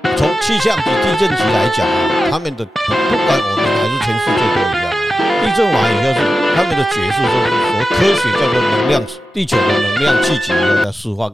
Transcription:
0.04 0.27 E4 medium
0.04 0.27 F#4 medium
0.04 0.10 F#4 medium
0.04 0.28 C5 medium
0.24 0.41 A4 medium
0.41 0.59 G#4 medium
0.60 0.78 C5 loud
0.78 0.96 A4 medium
0.86 1.09 E4 medium
0.86 1.09 F#4 loud
0.86 1.09 C5 loud
0.96 1.14 G#4 medium
1.14 1.31 A4 medium
1.31 1.48 F#4 medium
1.39 1.62 E4 medium
1.39 1.63 F#4 medium
1.39 1.63 C5 medium
1.49 2.27 A4 medium
1.82 2.04 E4 medium
1.82 2.04 F#4 medium
1.82 2.04 C5 medium
2.10 2.26 E4 medium
2.10 2.26 F#4 medium
2.10 2.26 C5 medium
2.76 2.93 D5 loud
2.91 3.13 E4 medium
2.91 3.13 F#4 medium
2.91 3.12 C5 medium
2.91 3.13 C5 medium
3.13 3.31 A4 medium
3.18 3.35 E4 medium
3.18 3.35 F#4 medium
3.18 3.34 C5 medium
3.30 3.65 D5 loud
3.57 3.80 E4 medium
3.57 3.80 F#4 medium
3.57 3.80 D5 medium
3.66 4.04 C5 medium
4.02 4.37 G#4 medium
4.27 4.37 E4 medium
4.27 4.38 F#4 medium
4.27 4.39 C5 medium
4.38 4.61 F4 medium
4.38 4.56 A4 medium
4.38 4.61 A4 medium
4.38 4.61 B4 medium
4.56 4.73 G4 loud
4.74 4.92 F4 medium
4.92 5.10 G#4 loud
5.11 5.30 G4 medium
5.19 5.42 F4 medium
5.19 5.43 A4 medium
5.19 5.43 B4 loud
5.30 5.46 F4 medium
5.47 5.81 G4 medium
5.73 5.96 F4 medium
5.73 5.96 A4 medium
5.73 5.96 B4 loud
5.83 6.20 F4 medium
6.16 6.57 D4 medium
6.16 6.38 F4 medium
6.16 6.38 A4 medium
6.16 6.37 B4 medium
6.43 6.60 F4 soft
6.43 6.60 A4 medium
6.43 6.59 B4 medium
6.54 6.72 F4 medium
6.72 6.92 G4 medium
6.92 7.10 G#4 medium
7.11 7.28 G4 loud
7.24 7.46 F4 medium
7.24 7.46 A4 medium
7.24 7.45 B4 medium
7.28 7.47 A4 medium
7.45 7.62 B4 medium
7.52 7.68 F4 medium
7.52 7.68 A4 medium
7.52 7.68 B4 medium
7.64 7.81 A4 medium
7.80 8.00 B4 medium
7.91 8.13 F4 medium
7.91 8.14 A4 medium
7.91 8.14 D5 medium
8.00 8.18 D5 medium
8.18 8.35 B4 medium
8.33 8.55 F4 medium
8.33 8.55 A4 medium
8.33 8.54 B4 medium
8.33 8.53 D5 medium
8.53 8.79 B4 medium
8.60 8.71 F4 medium
8.60 8.72 A4 medium
8.60 8.73 B4 medium
8.72 8.94 E4 medium
8.72 8.95 F#4 medium
8.72 8.95 C5 medium
9.52 9.75 E4 medium
9.52 9.75 F#4 medium
9.52 9.76 C5 loud
9.52 9.69 C5 medium
9.69 9.97 D5 medium
9.97 10.08 F5 loud
10.07 10.29 E4 medium
10.07 10.30 F#4 medium
10.07 10.30 C5 medium
10.07 10.24 F#5 loud
10.24 10.51 A5 loud
10.50 10.71 E4 medium
10.50 10.71 F#4 medium
10.50 10.71 C5 medium
10.50 10.63 G#5 loud
10.63 10.84 F#5 loud
10.76 10.84 E4 medium
10.76 10.84 F#4 medium
10.76 10.84 C5 medium

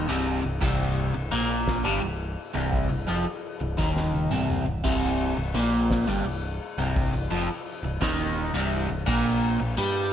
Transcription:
0.08 0.42 C1 medium
0.08 0.42 C2 medium
0.08 0.43 C3 medium
0.27 ride medium
0.43 0.60 C1 medium
0.43 0.60 C2 medium
0.61 1.11 C1 loud
0.61 1.13 C2 medium
0.61 1.13 C3 loud
0.61 kick loud
0.61 crash loud
0.97 ride medium
1.14 1.31 C1 medium
1.14 1.31 C2 medium
1.31 1.81 A#1 medium
1.31 1.83 A#2 medium
1.31 1.84 A#3 loud
1.31 ride medium
1.67 kick medium
1.67 snare loud
1.67 ride medium
1.84 2.01 G1 medium
1.84 2.01 G2 medium
1.84 2.01 G3 loud
2.02 2.35 C1 medium
2.02 2.30 C2 medium
2.02 ride medium
2.37 ride medium
2.55 2.88 C1 medium
2.55 2.89 C2 medium
2.55 2.89 C3 medium
2.73 kick loud
2.73 ride loud
2.90 3.07 C1 medium
2.90 3.07 C2 medium
3.07 3.24 F1 medium
3.07 3.24 F2 medium
3.07 3.25 F3 loud
3.07 ride medium
3.44 ride medium
3.61 3.77 C1 medium
3.61 3.77 C2 medium
3.77 4.28 D#1 medium
3.77 4.30 D#2 medium
3.77 4.30 D#3 loud
3.77 kick medium
3.77 snare medium
3.97 snare medium
4.14 high tom medium
4.31 4.64 C1 medium
4.31 4.65 C2 loud
4.31 4.65 C3 loud
4.31 mid tom medium
4.49 mid tom medium
4.66 4.83 C1 medium
4.66 4.83 C2 medium
4.66 floor tom medium
4.84 5.34 C1 loud
4.84 5.36 C2 loud
4.84 5.36 C3 loud
4.84 kick loud
4.84 crash loud
5.20 ride medium
5.37 5.53 C1 medium
5.37 5.54 C2 medium
5.54 6.03 A#1 loud
5.54 6.06 A#2 medium
5.54 6.07 A#3 loud
5.54 ride medium
5.90 kick medium
5.90 snare loud
5.90 ride loud
6.07 6.24 G1 loud
6.07 6.24 G2 medium
6.07 6.24 G3 loud
6.25 6.58 C1 medium
6.25 6.53 C2 medium
6.25 ride medium
6.61 ride medium
6.78 7.11 C1 medium
6.78 7.12 C2 medium
6.78 7.13 C3 loud
6.96 kick loud
6.96 ride loud
7.13 7.29 C1 medium
7.13 7.30 C2 medium
7.30 7.47 F1 medium
7.30 7.47 F2 medium
7.30 7.48 F3 loud
7.30 ride medium
7.67 ride medium
7.83 8.00 C1 medium
7.83 8.00 C2 medium
8.01 8.51 D#1 medium
8.01 8.53 D#2 medium
8.01 8.53 D#3 loud
8.01 kick medium
8.01 snare loud
8.01 ride medium
8.37 ride medium
8.54 8.87 C1 medium
8.54 8.88 C2 medium
8.54 8.89 C3 medium
8.72 ride medium
8.90 9.06 C1 medium
8.90 9.06 C2 medium
9.06 9.57 A#1 loud
9.06 9.59 A#2 medium
9.06 9.59 A#3 medium
9.06 kick loud
9.06 crash loud
9.43 ride medium
9.60 9.77 A#1 medium
9.60 9.78 A#2 medium
9.77 10.13 G2 loud
9.77 10.13 G3 medium
9.77 10.13 G4 loud
9.77 ride medium

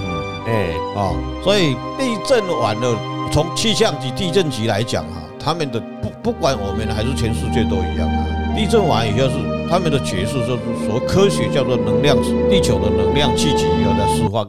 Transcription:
0.00 1.03 G1 soft
0.00 1.07 G2 soft
0.00 1.04 B3 soft
0.00 1.07 D4 soft
0.00 0.41 G4 soft
0.00 1.07 B4 soft
0.00 0.38 D6 medium
0.42 1.05 G4 soft
0.42 1.08 B5 medium
1.06 2.35 C2 soft
1.06 6.01 C3 soft
1.06 2.25 C4 soft
1.06 2.23 D#4 soft
1.06 6.01 G4 soft
1.06 6.01 D#5 soft
1.06 5.01 C6 medium
2.39 3.67 D#4 soft
3.70 4.97 C4 medium
5.00 6.22 A#3 soft
6.23 10.58 D#2 soft
6.23 10.58 G3 soft
6.23 10.58 A#3 soft
6.23 7.38 G4 medium
6.23 10.58 A#4 soft
7.42 8.53 G5 medium
8.54 9.07 F5 medium
9.07 10.11 D#5 medium
10.11 10.63 D5 medium
10.61 14.27 D#2 medium
10.61 14.27 F#3 medium
10.61 14.27 C4 medium
10.61 14.27 A4 medium
10.61 11.65 C5 medium
11.68 12.72 B4 medium
12.70 14.27 A4 medium

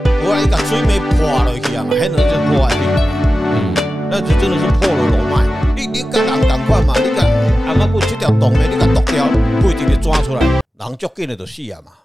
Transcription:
0.00 6.12 D3 medium
0.00 2.14 B3 medium
0.00 2.14 G4 medium
0.05 0.49 B3 medium
0.05 0.49 D4 medium
0.05 0.49 G4 medium
0.05 0.55 B4 medium
0.05 kick loud
0.45 kick medium
0.58 1.45 B3 medium
0.58 1.45 D4 medium
0.58 1.45 G4 medium
0.58 snare medium
0.58 clap loud
0.85 kick medium
1.11 kick loud
1.38 kick medium
1.65 snare medium
1.65 clap loud
1.91 2.19 B4 medium
2.17 2.61 F#2 medium
2.17 6.12 F#2 medium
2.17 2.61 A3 medium
2.17 4.28 A3 medium
2.17 2.61 D4 medium
2.17 6.12 F#4 medium
2.17 2.61 F#4 medium
2.17 2.67 D5 loud
2.17 kick loud
2.57 kick medium
2.71 3.57 F#2 medium
2.71 3.58 A3 medium
2.71 3.58 D4 medium
2.71 3.58 F#4 medium
2.71 2.96 D5 loud
2.71 snare medium
2.71 clap loud
2.97 3.79 E5 loud
2.97 kick medium
3.24 kick loud
3.77 4.26 D5 loud
3.77 snare medium
3.77 clap loud
4.30 4.73 F#2 medium
4.30 4.73 A3 medium
4.30 8.24 A3 medium
4.30 4.74 D4 medium
4.30 4.74 F#4 medium
4.30 4.79 B4 medium
4.30 kick loud
4.70 kick medium
4.83 5.70 F#2 medium
4.83 5.70 A3 medium
4.83 5.70 D4 medium
4.83 5.70 F#4 medium
4.83 snare medium
4.83 clap loud
5.10 kick medium
5.36 kick loud
5.63 kick medium
6.16 10.37 C3 medium
6.16 6.81 A3 medium
6.16 6.81 C4 medium
6.16 10.37 A4 medium
6.16 6.43 A4 medium
6.16 6.81 A4 medium
6.43 6.92 C5 loud
6.43 kick loud
6.69 6.87 A1 medium
6.82 kick loud
6.95 7.82 B3 medium
6.95 7.82 C4 medium
6.95 7.83 A4 medium
6.95 7.08 C5 loud
6.95 snare medium
6.95 clap loud
7.22 7.58 A2 medium
7.22 7.98 D5 loud
7.22 kick medium
7.49 kick loud
7.75 8.11 F#1 medium
8.02 8.57 C5 loud
8.02 snare medium
8.02 clap loud
8.28 8.64 A2 medium
8.28 10.39 A3 medium
8.55 8.98 B3 medium
8.55 8.98 C4 medium
8.55 8.98 A4 medium
8.55 9.04 A4 medium
8.55 kick loud
8.81 8.99 A1 medium
8.95 kick medium
9.08 9.95 B3 medium
9.08 9.95 C4 medium
9.08 9.95 E4 medium
9.08 snare medium
9.08 clap loud
9.34 9.70 A2 medium
9.34 kick medium
9.61 kick loud
9.88 10.24 F#1 medium
9.88 kick medium
10.14 snare medium
10.14 clap loud
10.40 10.61 C2 medium
10.40 10.61 E3 medium
10.40 10.61 C4 medium
10.40 10.61 E4 medium
10.40 10.61 G4 medium
10.40 10.61 C5 medium

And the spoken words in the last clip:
无来一个水没破落去啊嘛，很可能就是破坏地理啦。嗯，那就真的是破了龙脉。你你甲人共款嘛，你甲阿妈讲这条洞没，你甲剁掉，废铁你抓出来，人足紧的就死啊嘛。